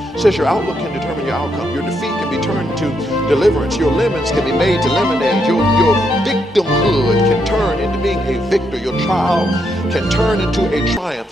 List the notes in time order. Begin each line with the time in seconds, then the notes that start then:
Already playing: D2 D3
0.07 G5
0.14 D2 A#2 F3 D4 F4 A#4
0.33 A2 A3 C4 D4 A4
0.51 D2 E3 F3 F4 G4 E5
0.69 A3 D4
0.79 D3 F4 D5
0.87 D2 F3 F4 A4 F5
1.06 A3 D4
1.15 E3 G4 E5
1.25 F2 D3 F3 F4 D5
1.43 A3 D4
1.52 E3 G4 E5
1.61 F2 D3 F3 F4 D5
1.79 F3 A3 D4 A4 F5
1.97 F2 F3 A3 F4 D5 A5
2.16 A3 D4
2.33 A1 A2 C4 E4 A4
2.51 G2 A3 A#3 C4 G4
2.70 A1 C3 C4 E4 C5
2.88 A3 C4
2.97 A2 C4 A4
3.06 A1 C3 C4 E4 C5
3.24 A3 C4
3.33 A#2 D4 A#4
3.42 C2 A2 C4 E4 A4
3.60 A3 C4
3.69 A#2 D4 A#4
3.78 C2 A2 C4 E4 A4
3.96 C3 A3 C4 E4 C5
4.14 C2 E3 C4 E4 A4 E5
4.31 D3 A3 C4 F4 D5
4.41 E3 G4 E5
4.49 A1 F3 C4 F4 A4 F5
4.58 G3 A#4 G5
4.68 A3 C5 A5
4.86 C4 F5 C6
4.94 A#3 D5 A#5
5.03 C4 E5 C6
5.21 A3 C5 A5
5.30 G3 A#4 G5
5.39 A3 C5 A5
5.57 G1 A#3 D4 D5 A#5
5.93 A3 C5 A5
6.11 G3 A#4 G5
6.29 G3 A#4 G5
6.66 A1 D3 A3 F4 D5
6.84 C3 E4 C5
7.02 G3 A#4 G5
7.30 F3 A4 F5
7.39 A#1 E3 G3 D4 G4 E5
7.58 D3 F4 D5
7.77 C2 C3 G3 F4 C5
8.53 C2 G3 E4
8.91 F2 D3 A3 F4 A4 C5 D6
9.09 C3 F3 C4 A4 C5 C6
9.27 F2 G3 A3 F4 A4 C5 G6
9.45 F3 C4 A4 C5
9.55 F3 F6
9.63 F2 A3 F4 A4 C5 A6
9.82 F3 C4 A4 C5
9.91 G3 G6
9.99 A#1 D3 F3 F4 D5 F6
10.18 F3 D4 A#4 F5
10.27 G3 G6
10.36 A#1 D3 F3 F4 D5 F6
10.54 F3 A3 D4 A#4 F5 A6
10.72 A#1 D3 A#3 F4 D5 A#6
10.91 F3 D4 A#4 F5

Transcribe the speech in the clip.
says your outlook can determine your outcome. Your defeat can be turned into deliverance. Your lemons can be made to lemonade. Your, your victimhood can turn into being a victor. Your trial can turn into a triumph.